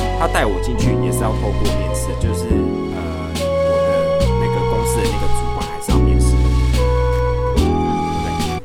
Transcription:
0.00 0.77 F#1 medium
0.00 0.74 A3 medium
0.00 0.77 B3 medium
0.00 0.81 C#4 soft
0.00 0.81 E4 soft
0.00 0.49 F#4 medium
0.00 0.81 G#4 medium
0.00 0.49 C#5 soft
0.00 0.76 E5 medium
0.00 0.78 G#5 medium
0.00 0.78 B5 medium
0.24 0.68 B4 soft
0.50 0.95 A4 soft
0.75 2.48 A3 medium
0.75 2.49 B3 soft
0.80 2.18 B1 medium
0.80 2.51 C4 soft
0.80 2.52 D#4 soft
0.80 2.50 A4 medium
0.80 2.51 D#5 medium
0.80 2.50 C6 medium
0.80 brush sweep soft
0.80 snare soft
0.86 2.50 F#4 medium
1.65 2.07 D#5 soft
1.65 snare soft
1.65 hi-hat pedal medium
1.89 2.24 C5 soft
2.09 2.35 B4 soft
2.22 2.49 F2 medium
2.29 2.59 A4 soft
2.50 4.16 E2 medium
2.50 5.89 G#3 soft
2.50 5.87 B3 soft
2.50 5.89 C#4 soft
2.50 5.90 E4 soft
2.50 5.90 F#4 medium
2.50 brush sweep soft
2.55 5.88 G#4 medium
2.55 5.88 F#5 medium
2.55 5.88 C#6 medium
3.35 snare soft
3.35 hi-hat pedal medium
3.39 4.27 C#5 medium
4.20 5.57 B1 medium
4.20 brush sweep soft
4.20 snare soft
4.26 5.12 A#4 medium
5.04 snare soft
5.04 hi-hat pedal medium
5.10 5.92 G#4 medium
5.60 muted upright bass stroke soft
5.60 snare soft
5.88 7.54 B1 medium
5.88 7.56 A3 soft
5.88 7.55 B3 soft
5.88 7.58 C#4 soft
5.88 7.55 D4 soft
5.88 7.56 A4 medium
5.88 7.57 C#5 medium
5.88 7.56 C#6 medium
5.88 brush sweep soft
5.88 snare soft
5.93 7.58 F#4 medium
6.73 snare soft
6.73 hi-hat pedal medium
6.78 7.55 B4 loud
7.55 8.59 E2 medium
7.55 8.59 G#3 medium
7.55 8.59 B3 soft
7.55 8.59 D4 soft
7.55 8.59 E4 soft
7.55 8.59 G#4 medium
7.55 brush sweep soft
7.55 snare soft
7.59 8.59 F#4 medium
7.59 8.48 G#4 medium
7.59 8.59 F#5 medium
7.59 8.59 D6 medium
8.40 snare soft
8.40 hi-hat pedal soft
8.46 8.59 F#4 medium

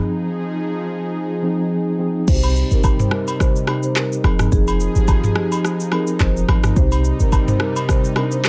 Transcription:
0.00 0.65 F3 medium
0.00 2.25 F3 medium
0.00 0.66 C4 medium
0.00 0.66 D#4 medium
0.00 2.25 D#4 medium
0.00 0.66 G#4 loud
0.00 2.25 G#4 medium
1.43 1.85 F3 medium
1.43 1.86 C4 medium
1.43 1.86 D#4 medium
1.43 1.87 G#4 medium
1.99 2.20 F3 medium
1.99 2.21 C4 medium
1.99 2.21 D#4 medium
1.99 2.22 G#4 medium
2.27 2.63 C2 loud
2.27 3.09 C3 medium
2.27 4.22 C3 medium
2.27 4.22 G3 medium
2.27 3.10 C4 medium
2.27 8.48 D#4 medium
2.27 3.10 D#4 medium
2.27 2.36 F#4 medium
2.27 2.41 C5 loud
2.27 kick loud
2.27 crash medium
2.27 shaker medium
2.36 3.14 G4 medium
2.43 high agogo medium
2.43 shaker medium
2.56 shaker soft
2.71 3.05 G1 medium
2.71 2.82 A#4 medium
2.71 shaker soft
2.84 kick medium
2.84 high agogo medium
2.84 low woodblock medium
2.84 shaker medium
2.99 3.10 C5 medium
2.99 mid tom medium
2.99 shaker medium
3.11 3.25 A#4 medium
3.11 cross-stick loud
3.27 high agogo medium
3.27 shaker medium
3.40 3.53 C5 medium
3.40 kick loud
3.40 cross-stick medium
3.40 shaker medium
3.56 shaker medium
3.67 4.24 C3 medium
3.67 4.22 C4 medium
3.67 4.23 D#4 medium
3.67 4.25 G4 medium
3.67 cross-stick loud
3.67 high agogo medium
3.83 3.94 C5 medium
3.83 shaker soft
3.96 4.37 A#4 medium
3.96 cross-stick loud
3.96 clap loud
3.96 shaker medium
4.12 shaker medium
4.23 4.47 F1 medium
4.23 5.14 F3 medium
4.23 6.74 F3 medium
4.23 5.14 C4 medium
4.23 5.15 D#4 medium
4.23 6.74 G#4 medium
4.23 5.15 G#4 medium
4.23 cross-stick medium
4.23 high agogo medium
4.39 cross-stick loud
4.39 mid tom medium
4.39 shaker medium
4.52 4.88 F1 loud
4.52 4.65 G#4 loud
4.52 kick loud
4.52 shaker medium
4.67 high agogo medium
4.67 shaker medium
4.80 shaker medium
4.95 5.29 G1 medium
4.95 5.06 G4 medium
4.95 shaker soft
5.08 kick medium
5.08 high agogo medium
5.08 low woodblock medium
5.08 shaker medium
5.24 5.35 G#4 medium
5.24 mid tom medium
5.24 shaker medium
5.36 5.50 G4 medium
5.36 cross-stick loud
5.52 high agogo medium
5.52 shaker medium
5.65 cross-stick medium
5.65 shaker medium
5.80 shaker medium
5.91 6.54 F3 medium
5.91 6.54 C4 medium
5.91 6.54 D#4 medium
5.91 6.06 G#4 medium
5.91 6.55 A#4 medium
5.91 cross-stick medium
5.91 high agogo medium
6.07 shaker medium
6.20 6.43 F1 loud
6.20 6.61 C5 medium
6.20 kick loud
6.20 cross-stick loud
6.20 clap loud
6.20 shaker medium
6.37 shaker medium
6.48 6.71 G#1 medium
6.48 cross-stick loud
6.48 high agogo medium
6.64 cross-stick loud
6.64 mid tom loud
6.64 shaker medium
6.75 7.12 C2 loud
6.75 7.58 C3 medium
6.75 8.48 C3 medium
6.75 8.48 G3 medium
6.75 7.58 C4 medium
6.75 7.59 D#4 medium
6.75 7.59 G4 medium
6.75 6.90 C5 loud
6.75 kick loud
6.75 shaker medium
6.92 high agogo medium
6.92 shaker medium
7.04 shaker medium
7.20 7.53 G1 medium
7.20 7.31 A#4 medium
7.20 shaker medium
7.32 kick medium
7.32 high agogo medium
7.32 low woodblock medium
7.32 shaker medium
7.48 7.59 C5 medium
7.48 mid tom loud
7.48 shaker medium
7.60 7.74 A#4 medium
7.60 cross-stick loud
7.76 high agogo medium
7.76 shaker medium
7.89 8.02 C5 medium
7.89 kick loud
7.89 cross-stick medium
7.89 shaker medium
8.04 shaker medium
8.15 8.48 C3 medium
8.15 8.48 C4 medium
8.15 8.24 D4 medium
8.15 8.48 A#4 medium
8.15 cross-stick loud
8.15 high agogo medium
8.24 8.48 D#4 medium
8.31 8.43 C5 medium
8.31 shaker medium
8.45 cross-stick loud
8.45 clap loud
8.45 shaker medium

